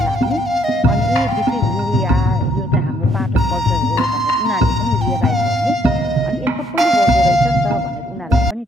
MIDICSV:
0, 0, Header, 1, 4, 480
1, 0, Start_track
1, 0, Tempo, 628272
1, 646, Time_signature, 4, 2, 24, 8
1, 3521, Tempo, 617920
1, 6548, End_track
2, 0, Start_track
2, 0, Title_t, "Dizi"
2, 0, Program_c, 0, 73
2, 5, Note_on_c, 0, 77, 70
2, 59, Note_on_c, 0, 79, 69
2, 70, Note_off_c, 0, 77, 0
2, 116, Note_on_c, 0, 77, 71
2, 127, Note_off_c, 0, 79, 0
2, 179, Note_on_c, 0, 79, 77
2, 191, Note_off_c, 0, 77, 0
2, 239, Note_on_c, 0, 77, 80
2, 251, Note_off_c, 0, 79, 0
2, 289, Note_on_c, 0, 79, 72
2, 300, Note_off_c, 0, 77, 0
2, 354, Note_on_c, 0, 77, 91
2, 365, Note_off_c, 0, 79, 0
2, 489, Note_on_c, 0, 75, 77
2, 501, Note_off_c, 0, 77, 0
2, 648, Note_off_c, 0, 75, 0
2, 659, Note_on_c, 0, 77, 88
2, 982, Note_on_c, 0, 79, 82
2, 993, Note_off_c, 0, 77, 0
2, 1140, Note_on_c, 0, 82, 76
2, 1152, Note_off_c, 0, 79, 0
2, 2094, Note_off_c, 0, 82, 0
2, 2580, Note_on_c, 0, 82, 99
2, 3045, Note_on_c, 0, 84, 89
2, 3057, Note_off_c, 0, 82, 0
2, 3402, Note_on_c, 0, 82, 88
2, 3413, Note_off_c, 0, 84, 0
2, 3835, Note_on_c, 0, 79, 77
2, 3847, Note_off_c, 0, 82, 0
2, 4000, Note_off_c, 0, 79, 0
2, 4005, Note_on_c, 0, 77, 86
2, 4484, Note_on_c, 0, 75, 72
2, 4496, Note_off_c, 0, 77, 0
2, 4966, Note_off_c, 0, 75, 0
2, 5206, Note_on_c, 0, 77, 115
2, 6131, Note_off_c, 0, 77, 0
2, 6395, Note_on_c, 0, 77, 96
2, 6548, Note_off_c, 0, 77, 0
2, 6548, End_track
3, 0, Start_track
3, 0, Title_t, "Taiko and cinematic ensemble drums"
3, 159, Note_on_c, 9, 48, 67
3, 235, Note_off_c, 9, 48, 0
3, 523, Note_on_c, 9, 48, 55
3, 599, Note_off_c, 9, 48, 0
3, 639, Note_on_c, 9, 41, 79
3, 640, Note_on_c, 9, 48, 69
3, 643, Note_on_c, 9, 45, 101
3, 648, Note_on_c, 9, 47, 99
3, 716, Note_off_c, 9, 41, 0
3, 717, Note_off_c, 9, 48, 0
3, 719, Note_off_c, 9, 45, 0
3, 725, Note_off_c, 9, 47, 0
3, 885, Note_on_c, 9, 37, 70
3, 887, Note_off_c, 9, 37, 0
3, 887, Note_on_c, 9, 37, 64
3, 964, Note_off_c, 9, 37, 0
3, 1005, Note_on_c, 9, 48, 52
3, 1082, Note_off_c, 9, 48, 0
3, 1124, Note_on_c, 9, 48, 67
3, 1200, Note_off_c, 9, 48, 0
3, 1239, Note_on_c, 9, 45, 90
3, 1244, Note_on_c, 9, 47, 97
3, 1316, Note_off_c, 9, 45, 0
3, 1321, Note_off_c, 9, 47, 0
3, 1480, Note_on_c, 9, 48, 52
3, 1483, Note_on_c, 9, 45, 88
3, 1487, Note_on_c, 9, 47, 92
3, 1556, Note_off_c, 9, 48, 0
3, 1560, Note_off_c, 9, 45, 0
3, 1564, Note_off_c, 9, 47, 0
3, 1603, Note_on_c, 9, 45, 69
3, 1603, Note_on_c, 9, 48, 73
3, 1606, Note_on_c, 9, 41, 80
3, 1610, Note_on_c, 9, 47, 68
3, 1679, Note_off_c, 9, 48, 0
3, 1680, Note_off_c, 9, 45, 0
3, 1682, Note_off_c, 9, 41, 0
3, 1686, Note_off_c, 9, 47, 0
3, 1722, Note_on_c, 9, 45, 69
3, 1734, Note_on_c, 9, 47, 65
3, 1799, Note_off_c, 9, 45, 0
3, 1810, Note_off_c, 9, 47, 0
3, 1839, Note_on_c, 9, 45, 99
3, 1851, Note_on_c, 9, 47, 90
3, 1916, Note_off_c, 9, 45, 0
3, 1927, Note_off_c, 9, 47, 0
3, 1963, Note_on_c, 9, 48, 53
3, 2040, Note_off_c, 9, 48, 0
3, 2078, Note_on_c, 9, 45, 94
3, 2086, Note_on_c, 9, 48, 63
3, 2091, Note_on_c, 9, 47, 90
3, 2154, Note_off_c, 9, 45, 0
3, 2162, Note_off_c, 9, 48, 0
3, 2167, Note_off_c, 9, 47, 0
3, 2202, Note_on_c, 9, 48, 47
3, 2279, Note_off_c, 9, 48, 0
3, 2317, Note_on_c, 9, 45, 91
3, 2335, Note_on_c, 9, 47, 98
3, 2394, Note_off_c, 9, 45, 0
3, 2412, Note_off_c, 9, 47, 0
3, 2444, Note_on_c, 9, 48, 47
3, 2520, Note_off_c, 9, 48, 0
3, 2554, Note_on_c, 9, 45, 70
3, 2562, Note_on_c, 9, 41, 98
3, 2563, Note_on_c, 9, 48, 65
3, 2630, Note_off_c, 9, 45, 0
3, 2638, Note_off_c, 9, 41, 0
3, 2639, Note_off_c, 9, 48, 0
3, 2678, Note_on_c, 9, 45, 71
3, 2755, Note_off_c, 9, 45, 0
3, 2802, Note_on_c, 9, 45, 89
3, 2878, Note_off_c, 9, 45, 0
3, 2923, Note_on_c, 9, 48, 51
3, 2999, Note_off_c, 9, 48, 0
3, 3036, Note_on_c, 9, 37, 72
3, 3044, Note_on_c, 9, 48, 64
3, 3112, Note_off_c, 9, 37, 0
3, 3120, Note_off_c, 9, 48, 0
3, 3278, Note_on_c, 9, 37, 72
3, 3355, Note_off_c, 9, 37, 0
3, 3402, Note_on_c, 9, 48, 49
3, 3478, Note_off_c, 9, 48, 0
3, 3521, Note_on_c, 9, 45, 65
3, 3522, Note_on_c, 9, 48, 75
3, 3526, Note_on_c, 9, 41, 95
3, 3599, Note_off_c, 9, 45, 0
3, 3600, Note_off_c, 9, 48, 0
3, 3604, Note_off_c, 9, 41, 0
3, 3642, Note_on_c, 9, 45, 63
3, 3719, Note_off_c, 9, 45, 0
3, 3766, Note_on_c, 9, 45, 70
3, 3843, Note_off_c, 9, 45, 0
3, 3882, Note_on_c, 9, 45, 60
3, 3885, Note_on_c, 9, 48, 56
3, 3959, Note_off_c, 9, 45, 0
3, 3963, Note_off_c, 9, 48, 0
3, 4000, Note_on_c, 9, 48, 65
3, 4006, Note_on_c, 9, 45, 93
3, 4078, Note_off_c, 9, 48, 0
3, 4083, Note_off_c, 9, 45, 0
3, 4364, Note_on_c, 9, 48, 51
3, 4442, Note_off_c, 9, 48, 0
3, 4481, Note_on_c, 9, 41, 93
3, 4483, Note_on_c, 9, 48, 72
3, 4485, Note_on_c, 9, 47, 63
3, 4558, Note_off_c, 9, 41, 0
3, 4561, Note_off_c, 9, 48, 0
3, 4563, Note_off_c, 9, 47, 0
3, 4614, Note_on_c, 9, 47, 66
3, 4691, Note_off_c, 9, 47, 0
3, 4727, Note_on_c, 9, 47, 77
3, 4804, Note_off_c, 9, 47, 0
3, 4849, Note_on_c, 9, 48, 49
3, 4926, Note_off_c, 9, 48, 0
3, 4967, Note_on_c, 9, 37, 75
3, 4968, Note_on_c, 9, 48, 64
3, 5045, Note_off_c, 9, 37, 0
3, 5046, Note_off_c, 9, 48, 0
3, 5208, Note_on_c, 9, 37, 79
3, 5286, Note_off_c, 9, 37, 0
3, 5326, Note_on_c, 9, 48, 51
3, 5404, Note_off_c, 9, 48, 0
3, 5441, Note_on_c, 9, 41, 88
3, 5444, Note_on_c, 9, 48, 67
3, 5448, Note_on_c, 9, 47, 66
3, 5518, Note_off_c, 9, 41, 0
3, 5522, Note_off_c, 9, 48, 0
3, 5526, Note_off_c, 9, 47, 0
3, 5570, Note_on_c, 9, 47, 68
3, 5647, Note_off_c, 9, 47, 0
3, 5692, Note_on_c, 9, 47, 69
3, 5769, Note_off_c, 9, 47, 0
3, 5801, Note_on_c, 9, 48, 51
3, 5815, Note_on_c, 9, 47, 67
3, 5878, Note_off_c, 9, 48, 0
3, 5893, Note_off_c, 9, 47, 0
3, 5923, Note_on_c, 9, 48, 58
3, 5927, Note_on_c, 9, 47, 89
3, 6001, Note_off_c, 9, 48, 0
3, 6005, Note_off_c, 9, 47, 0
3, 6283, Note_on_c, 9, 48, 41
3, 6360, Note_off_c, 9, 48, 0
3, 6400, Note_on_c, 9, 41, 90
3, 6403, Note_on_c, 9, 45, 71
3, 6404, Note_on_c, 9, 48, 60
3, 6478, Note_off_c, 9, 41, 0
3, 6481, Note_off_c, 9, 45, 0
3, 6482, Note_off_c, 9, 48, 0
3, 6520, Note_on_c, 9, 45, 75
3, 6548, Note_off_c, 9, 45, 0
3, 6548, End_track
4, 0, Start_track
4, 0, Title_t, "Drums"
4, 172, Note_on_c, 9, 76, 45
4, 249, Note_off_c, 9, 76, 0
4, 646, Note_on_c, 9, 76, 54
4, 722, Note_off_c, 9, 76, 0
4, 1122, Note_on_c, 9, 76, 42
4, 1199, Note_off_c, 9, 76, 0
4, 1369, Note_on_c, 9, 76, 37
4, 1445, Note_off_c, 9, 76, 0
4, 1599, Note_on_c, 9, 76, 52
4, 1675, Note_off_c, 9, 76, 0
4, 2090, Note_on_c, 9, 76, 46
4, 2166, Note_off_c, 9, 76, 0
4, 2568, Note_on_c, 9, 76, 59
4, 2644, Note_off_c, 9, 76, 0
4, 3052, Note_on_c, 9, 76, 47
4, 3128, Note_off_c, 9, 76, 0
4, 3526, Note_on_c, 9, 76, 55
4, 3604, Note_off_c, 9, 76, 0
4, 4009, Note_on_c, 9, 76, 44
4, 4086, Note_off_c, 9, 76, 0
4, 4489, Note_on_c, 9, 76, 53
4, 4567, Note_off_c, 9, 76, 0
4, 4977, Note_on_c, 9, 76, 44
4, 5054, Note_off_c, 9, 76, 0
4, 5212, Note_on_c, 9, 76, 41
4, 5290, Note_off_c, 9, 76, 0
4, 5448, Note_on_c, 9, 76, 50
4, 5526, Note_off_c, 9, 76, 0
4, 5928, Note_on_c, 9, 76, 42
4, 6006, Note_off_c, 9, 76, 0
4, 6403, Note_on_c, 9, 76, 51
4, 6481, Note_off_c, 9, 76, 0
4, 6548, End_track
0, 0, End_of_file